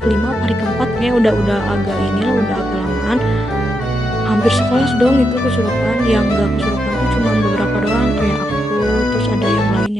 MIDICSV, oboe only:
0, 0, Header, 1, 2, 480
1, 0, Start_track
1, 0, Key_signature, 2, "major"
1, 0, Tempo, 628931
1, 1459, Time_signature, 4, 2, 24, 8
1, 7527, End_track
2, 0, Start_track
2, 0, Title_t, "Oboe"
2, 0, Program_c, 0, 68
2, 6, Note_on_c, 0, 71, 89
2, 249, Note_on_c, 0, 69, 83
2, 260, Note_off_c, 0, 71, 0
2, 500, Note_on_c, 0, 67, 86
2, 511, Note_off_c, 0, 69, 0
2, 726, Note_off_c, 0, 67, 0
2, 731, Note_on_c, 0, 69, 83
2, 975, Note_on_c, 0, 71, 83
2, 986, Note_off_c, 0, 69, 0
2, 1213, Note_off_c, 0, 71, 0
2, 1218, Note_on_c, 0, 69, 86
2, 1272, Note_off_c, 0, 69, 0
2, 1325, Note_on_c, 0, 67, 72
2, 1383, Note_off_c, 0, 67, 0
2, 1461, Note_on_c, 0, 66, 83
2, 1690, Note_on_c, 0, 69, 84
2, 1701, Note_off_c, 0, 66, 0
2, 1810, Note_on_c, 0, 67, 77
2, 1821, Note_off_c, 0, 69, 0
2, 1925, Note_on_c, 0, 66, 85
2, 1937, Note_off_c, 0, 67, 0
2, 2173, Note_on_c, 0, 71, 85
2, 2185, Note_off_c, 0, 66, 0
2, 2414, Note_off_c, 0, 71, 0
2, 2418, Note_on_c, 0, 69, 76
2, 2652, Note_off_c, 0, 69, 0
2, 2656, Note_on_c, 0, 67, 89
2, 2901, Note_on_c, 0, 66, 87
2, 2913, Note_off_c, 0, 67, 0
2, 3379, Note_on_c, 0, 74, 101
2, 3391, Note_off_c, 0, 66, 0
2, 3505, Note_on_c, 0, 76, 88
2, 3516, Note_off_c, 0, 74, 0
2, 3619, Note_on_c, 0, 78, 91
2, 3631, Note_off_c, 0, 76, 0
2, 3868, Note_on_c, 0, 76, 93
2, 3879, Note_off_c, 0, 78, 0
2, 4092, Note_off_c, 0, 76, 0
2, 4096, Note_on_c, 0, 74, 93
2, 4340, Note_on_c, 0, 72, 97
2, 4351, Note_off_c, 0, 74, 0
2, 4577, Note_on_c, 0, 74, 99
2, 4588, Note_off_c, 0, 72, 0
2, 4807, Note_off_c, 0, 74, 0
2, 4811, Note_on_c, 0, 76, 95
2, 5048, Note_off_c, 0, 76, 0
2, 5053, Note_on_c, 0, 74, 94
2, 5107, Note_off_c, 0, 74, 0
2, 5178, Note_on_c, 0, 72, 88
2, 5297, Note_on_c, 0, 71, 97
2, 5309, Note_off_c, 0, 72, 0
2, 5526, Note_off_c, 0, 71, 0
2, 5530, Note_on_c, 0, 74, 101
2, 5649, Note_off_c, 0, 74, 0
2, 5658, Note_on_c, 0, 73, 88
2, 5766, Note_off_c, 0, 73, 0
2, 5770, Note_on_c, 0, 71, 99
2, 6006, Note_off_c, 0, 71, 0
2, 6013, Note_on_c, 0, 76, 96
2, 6266, Note_on_c, 0, 74, 87
2, 6277, Note_off_c, 0, 76, 0
2, 6497, Note_off_c, 0, 74, 0
2, 6501, Note_on_c, 0, 73, 102
2, 6739, Note_on_c, 0, 71, 104
2, 6751, Note_off_c, 0, 73, 0
2, 7046, Note_off_c, 0, 71, 0
2, 7213, Note_on_c, 0, 73, 105
2, 7322, Note_off_c, 0, 73, 0
2, 7326, Note_on_c, 0, 69, 86
2, 7442, Note_off_c, 0, 69, 0
2, 7447, Note_on_c, 0, 71, 97
2, 7527, Note_off_c, 0, 71, 0
2, 7527, End_track
0, 0, End_of_file